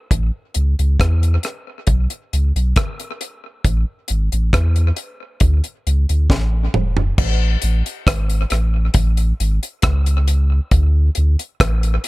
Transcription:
0.11 sub bass A1, kick, closed hi-hat
0.54 sub bass C#2, closed hi-hat
0.79 sub bass C#2, closed hi-hat
1.00 sub bass E2, kick, cross-stick, closed hi-hat
1.23 closed hi-hat
1.43 cross-stick, closed hi-hat
1.87 sub bass B1, kick, closed hi-hat
2.10 closed hi-hat
2.33 sub bass C#2, closed hi-hat
2.56 sub bass B1, closed hi-hat
2.76 kick, cross-stick, closed hi-hat
3.00 closed hi-hat
3.21 closed hi-hat
3.64 sub bass A1, kick, closed hi-hat
4.08 sub bass G#1, closed hi-hat
4.32 sub bass A1, closed hi-hat
4.53 sub bass E2, kick, cross-stick, closed hi-hat
4.76 closed hi-hat
4.96 closed hi-hat
5.40 sub bass D2, kick, closed hi-hat
5.64 closed hi-hat
5.87 sub bass C#2, closed hi-hat
6.09 sub bass D2, closed hi-hat
6.30 sub bass A1, kick, snare
6.74 sub bass E1, mid tom
6.97 floor tom
7.18 sub bass A1, kick, crash
7.62 sub bass A1, closed hi-hat
7.86 closed hi-hat
8.07 sub bass G#1, kick, cross-stick, closed hi-hat
8.30 closed hi-hat
8.50 sub bass A1, cross-stick, closed hi-hat
8.94 sub bass A1, kick, closed hi-hat
9.17 closed hi-hat
9.40 sub bass G#1, closed hi-hat
9.63 closed hi-hat
9.82 sub bass C#2, kick, cross-stick, closed hi-hat
10.06 closed hi-hat
10.28 closed hi-hat
10.71 sub bass D2, kick, closed hi-hat
11.15 sub bass D2, closed hi-hat
11.39 closed hi-hat
11.60 sub bass A1, kick, cross-stick, closed hi-hat
11.83 closed hi-hat
12.04 closed hi-hat

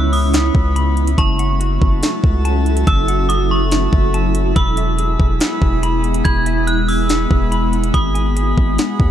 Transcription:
Already playing: 808-style bass C#2, ambient pad C#3 G#3 B3 C#4 E4, synth texture E4 C#5 B5, clean electric guitar E4 C#5 B5, synth bell E6
0.13 synth bell D#6, open hi-hat
0.34 clean electric guitar B3, snare, closed hi-hat
0.55 808-style bass C#2, kick
0.76 clean electric guitar B5, closed hi-hat
0.97 closed hi-hat
1.07 closed hi-hat
1.18 808-style bass F#1, ambient pad F#3 C#4 E4 F#4 A4, synth texture F#4 E5 A5, clean electric guitar A5, synth bell C#6, kick, closed hi-hat
1.39 clean electric guitar F#5, closed hi-hat
1.60 clean electric guitar F#4, closed hi-hat
1.82 808-style bass F#1, kick
2.03 clean electric guitar A3, snare, closed hi-hat
2.24 808-style bass C#2, kick
2.45 clean electric guitar A5, closed hi-hat
2.66 closed hi-hat
2.77 closed hi-hat
2.87 808-style bass F#1, clean electric guitar A5, synth bell E6, kick, closed hi-hat
3.08 clean electric guitar F#5, closed hi-hat
3.29 clean electric guitar F#4, synth bell D#6, closed hi-hat
3.51 synth bell C#6
3.71 clean electric guitar A3, snare, closed hi-hat
3.93 808-style bass F#1, kick
4.14 clean electric guitar A5, closed hi-hat
4.35 closed hi-hat
4.56 808-style bass E1, ambient pad G#3 B3 E4, synth texture G#4 B5, clean electric guitar B5, synth bell E6, kick, closed hi-hat
4.77 clean electric guitar E5, closed hi-hat
4.98 clean electric guitar G#4, closed hi-hat
5.20 808-style bass E1, kick
5.40 clean electric guitar B3, snare, closed hi-hat
5.62 808-style bass E1, kick
5.83 clean electric guitar B5, closed hi-hat
6.04 closed hi-hat
6.14 closed hi-hat
6.25 808-style bass E1, clean electric guitar B5, synth bell G#6, kick, closed hi-hat
6.46 clean electric guitar E5, closed hi-hat
6.67 clean electric guitar G#4, synth bell F#6, closed hi-hat
6.88 synth bell E6, open hi-hat
7.09 clean electric guitar B3, snare, closed hi-hat
7.31 808-style bass E1, kick
7.52 clean electric guitar B5, closed hi-hat
7.73 closed hi-hat
7.84 closed hi-hat
7.94 808-style bass G#1, ambient pad F#4, synth texture G#4 F#5, clean electric guitar B5, synth bell D#6, kick, closed hi-hat
8.15 clean electric guitar G#5, closed hi-hat
8.37 clean electric guitar G#4, closed hi-hat
8.57 808-style bass G#1, kick
8.78 clean electric guitar B3, snare, closed hi-hat
9.00 808-style bass D#2, kick

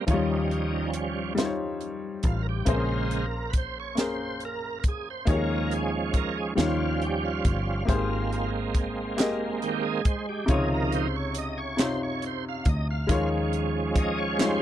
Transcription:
0.07 fingered electric bass D#2, upright piano D#3 F3 D#4 F4 C#5, tonewheel organ F3 G3 C#4 D#4, kick, closed hi-hat
0.14 upright piano G3
0.51 closed hi-hat
0.93 closed hi-hat
1.35 upright piano G3 D#4 F4 C5, snare, closed hi-hat
1.45 upright piano C#5
1.81 closed hi-hat
2.23 fingered electric bass A1, kick, closed hi-hat
2.27 tonewheel organ F4
2.43 tonewheel organ A#4
2.49 tonewheel organ G4
2.65 fingered electric bass A#1, upright piano A#2 A#3 C4 G#4 C5, tonewheel organ C#3 G#3 C5, kick, closed hi-hat
2.70 upright piano C#4, tonewheel organ A#4
3.11 tonewheel organ A#4, closed hi-hat
3.50 tonewheel organ B4, kick, closed hi-hat
3.57 tonewheel organ C5
3.80 tonewheel organ C#5
3.95 upright piano A#3 C#4 G#4 A#4, snare, closed hi-hat
4.01 tonewheel organ C5
4.40 closed hi-hat
4.45 tonewheel organ A#4
4.80 tonewheel organ A#4, closed hi-hat
4.84 fingered electric bass D2, kick
4.88 tonewheel organ G#4
5.10 tonewheel organ C5
5.25 fingered electric bass D#2, upright piano D#3 A#3 D#4 G4 C#5, tonewheel organ F3 G#3 C#4, kick, closed hi-hat
5.30 upright piano G#4, tonewheel organ A#4
5.71 tonewheel organ G#4, closed hi-hat
6.14 tonewheel organ A#4, kick, closed hi-hat
6.38 tonewheel organ G#4
6.55 fingered electric bass D#2, upright piano D#3 G3 D#4 F4 C#5, tonewheel organ F3 G3 C#4, snare, closed hi-hat
6.59 tonewheel organ F4
7.02 tonewheel organ G4, closed hi-hat
7.25 tonewheel organ F4
7.45 fingered electric bass G1, kick, closed hi-hat
7.85 fingered electric bass G#1, upright piano G#2 A#3 G4 G#4, tonewheel organ G#3 A#3 C4, kick, closed hi-hat
7.89 upright piano C5
8.32 closed hi-hat
8.74 kick, closed hi-hat
9.17 upright piano A#3 G4 G#4 D#5, snare, clap, closed hi-hat
9.62 tonewheel organ D#3 A#3 C4 G4, closed hi-hat
9.84 tonewheel organ G#4
10.05 fingered electric bass C2, tonewheel organ C5, kick, closed hi-hat
10.29 tonewheel organ G4
10.46 fingered electric bass C#2, upright piano C3 C#3 D#4 F4 C#5, tonewheel organ D#3, kick, closed hi-hat
10.50 tonewheel organ F3 D#4 G#4
10.74 tonewheel organ A#4
10.92 tonewheel organ C5, closed hi-hat
11.16 tonewheel organ C#5
11.35 tonewheel organ D#5, closed hi-hat
11.58 tonewheel organ C#5
11.77 upright piano C3 D#4 F4 C#5, tonewheel organ C5, snare, clap, closed hi-hat
12.03 tonewheel organ C#5
12.22 closed hi-hat
12.26 tonewheel organ C5
12.49 tonewheel organ F5
12.65 fingered electric bass D2, tonewheel organ D#5, kick, closed hi-hat
12.90 tonewheel organ F5
13.07 fingered electric bass D#2, upright piano D#3 G#3 D#4 F4 C#5, tonewheel organ F3 G#3 C#4, kick, closed hi-hat
13.53 closed hi-hat
13.95 tonewheel organ D#5, kick, closed hi-hat
14.18 tonewheel organ C#5
14.38 upright piano G3 D#4 F4 C#5, tonewheel organ C5, snare, clap, closed hi-hat
14.44 upright piano G#3

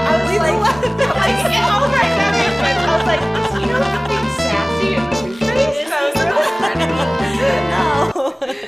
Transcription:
Already playing: upright piano A#3 A#4 A#5, trumpet E5
0.10 fingered electric bass D2, cowbell, high conga, low timbale, short guiro
0.24 upright piano F4 F5 F6, high conga, low agogo, short guiro, claves
0.39 upright piano F3 F4 F5, cowbell, high conga, low agogo, long guiro
0.55 upright piano A3 A4 A5, high conga
0.69 cowbell, high conga, low timbale, low agogo, short guiro, claves
0.84 fingered electric bass A1, upright piano A3 A4 A5, cowbell, high conga, low agogo, short guiro
0.98 trumpet C#5, cowbell, high conga, low agogo, long guiro
1.14 fingered electric bass C#2, upright piano G3 G4 G5, trumpet E5, high conga
1.27 fingered electric bass D2, trumpet G5, cowbell, high conga, low timbale, low agogo, short guiro, claves
1.42 upright piano F4 F5 F6, trumpet E5, cowbell, high conga, short guiro
1.57 trumpet F5, cowbell, high conga, low agogo, long guiro, claves
1.72 upright piano C4 C5 C6, trumpet A4, high conga
1.87 trumpet C5, cowbell, high conga, low timbale, low agogo, short guiro
2.02 fingered electric bass E2, upright piano E3 E4 E5, trumpet E5, short guiro
2.16 trumpet D5, cowbell, high conga, low conga, low agogo, long guiro, claves
2.31 upright piano A#3 A#4 A#5, trumpet F5, high conga, low conga, low agogo
2.46 fingered electric bass D2, trumpet E5, cowbell, high conga, low timbale, short guiro
2.61 upright piano F4 F5 F6, trumpet G5, high conga, low agogo, short guiro, claves
2.75 upright piano F3 F4 F5, trumpet F5, cowbell, high conga, low agogo, long guiro
2.87 upright piano A3 A4, trumpet D5
2.91 upright piano A5
2.97 trumpet A4
3.06 trumpet F4, cowbell, high conga, low timbale, low agogo, short guiro, claves
3.20 fingered electric bass A1, upright piano A3 A4 A5, trumpet G4, cowbell, high conga, low agogo, short guiro
3.35 trumpet A4, cowbell, high conga, low agogo, long guiro
3.50 fingered electric bass C#2, upright piano G3 G4 G5, trumpet C#4, high conga
3.64 fingered electric bass D2, trumpet E4, cowbell, high conga, low timbale, low agogo, short guiro, claves
3.79 upright piano F4 F5 F6, trumpet G4, cowbell, high conga, short guiro
3.94 trumpet F4, cowbell, high conga, low agogo, long guiro, claves
4.08 upright piano C4 C5 C6, trumpet A4, high conga
4.22 trumpet C5, cowbell, high conga, low timbale, low agogo, short guiro
4.38 fingered electric bass E2, upright piano E3 E4 E5, trumpet E5, short guiro
4.52 trumpet D5, cowbell, high conga, low conga, low agogo, long guiro, claves
4.67 upright piano A#3 A#4 A#5, high conga, low conga, low agogo
4.81 fingered electric bass D2, cowbell, high conga, low timbale, short guiro
4.97 upright piano F4 F5 F6, high conga, low agogo, short guiro, claves
5.11 fingered electric bass D2, upright piano A4 C5 D5, trumpet A4, cowbell, high conga, high timbale, long guiro, claves
5.41 fingered electric bass D2, upright piano A4 C5 D5, trumpet A4, cowbell, high conga, high timbale, long guiro, claves
5.55 fingered electric bass D2, upright piano A4 C5 D5, trumpet A4, cowbell, high conga, high timbale, long guiro, claves
6.15 fingered electric bass A1, upright piano G4 A4 C#5, trumpet A4, cowbell, high conga, high timbale, long guiro, claves
6.29 horn section G3 C4 G4, cowbell, high conga, low agogo, long guiro, claves
6.45 horn section F3 A3 F4, upright piano A3 A4 A5, high conga
6.60 cowbell, high conga, low timbale, low agogo, short guiro
6.75 fingered electric bass E2, upright piano E3 E4 E5, horn section A3 C4 A4, short guiro
6.89 horn section C4 E4 C5, cowbell, high conga, low conga, low agogo, long guiro, claves
7.04 upright piano A#3 A#4 A#5, high conga, low agogo
7.19 fingered electric bass D2, upright piano G3 G4 G5, horn section A#3 D4 A#4, cowbell, high conga, low timbale, short guiro
7.34 horn section A3 C4 A4, high conga, low agogo, short guiro, claves
7.48 upright piano F3 F4 F5, cowbell, high conga, low agogo, long guiro
7.64 high conga
7.78 upright piano A3 A4 A5, cowbell, high conga, low timbale, low agogo, short guiro, claves
7.93 fingered electric bass A1, upright piano A3 A4 A5, cowbell, high conga, low agogo, short guiro
8.09 cowbell

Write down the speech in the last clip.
I was Leave like, weapon. I'm like, yeah, oh right, that makes sense. I was like, is he known for being sassy and two faced? I was really frenemy. No.